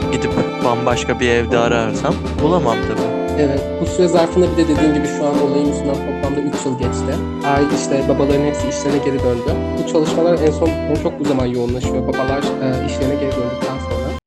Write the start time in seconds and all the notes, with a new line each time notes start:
Already playing: C4 D4 A4 B4 G5 D6
0.00 D2 E3 C4 D4 A4, kick, closed hi-hat
0.30 E3 C4 D4 D#4 D5, kick, closed hi-hat
0.40 E4
0.61 snare, closed hi-hat
0.91 D2, kick, closed hi-hat
1.21 E2
1.36 E2
1.49 D#3 C4 D4 G4
1.55 E3
1.65 D2
1.95 C2, snare
2.09 E2, snare
2.24 D#2, snare
2.37 D2 F3 C4 D4 A4 A5, kick, crash
2.68 G4, closed hi-hat
2.83 kick
2.96 C4 D4 F4 A4 E5, snare, clap, closed hi-hat
3.01 F4
3.27 E2, closed hi-hat
3.44 D4
3.57 kick, closed hi-hat
3.86 kick, closed hi-hat
4.16 C4, snare, clap, closed hi-hat
4.31 E2
4.45 D#2, kick, open hi-hat
4.62 snare
4.74 D2 F3 C4 D4 F4 A4, kick, closed hi-hat
5.05 closed hi-hat
5.22 D4
5.33 F3 C4 D4 A4, snare, clap, closed hi-hat
5.65 D2 E4, closed hi-hat
5.94 F4, closed hi-hat
6.23 kick, closed hi-hat
6.53 A5, snare, clap, closed hi-hat
6.81 E2 E3 B3 D4 G4 B4 B5 E6, kick, crash
6.99 snare
7.12 closed hi-hat
7.41 G4, closed hi-hat
7.57 kick
7.70 E3 B3 D4 E4 G4, snare, clap, closed hi-hat
8.01 D2, closed hi-hat
8.18 D4
8.30 kick, closed hi-hat
8.59 kick, closed hi-hat
8.89 E2 B3, snare, clap, closed hi-hat
9.18 E2, kick, open hi-hat
9.35 snare
9.47 E2 E3 B3 D4 E4 G4, kick, closed hi-hat
9.77 closed hi-hat
9.86 B3
9.94 C4
10.05 E3 B3 D4 G4, snare, clap, closed hi-hat
10.37 E2 D4, closed hi-hat
10.66 E4, kick, closed hi-hat
10.95 kick, closed hi-hat
11.25 snare, clap, closed hi-hat
11.40 kick
11.54 open hi-hat
11.69 kick
11.82 D2 D3 A3 C4 F4 C5 C6, kick, closed hi-hat
12.13 G4, closed hi-hat
12.28 kick
12.42 D3 A3 C4 F4, snare, clap, closed hi-hat
12.73 E2, closed hi-hat
12.88 D4
13.02 kick, closed hi-hat
13.31 D6, kick, closed hi-hat
13.62 C4, snare, clap, closed hi-hat
13.76 E2
13.91 D#2, kick, open hi-hat
14.07 snare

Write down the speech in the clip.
gidip bambaşka bir evde ararsam bulamam tabii. Evet, bu süre zarfında bir de dediğim gibi şu an olayın üstünden toplamda 3 yıl geçti. Aile işte babaların hepsi işlerine geri döndü. Bu çalışmalar en son en çok bu zaman yoğunlaşıyor. Babalar e, işlerine geri döndükten sonra.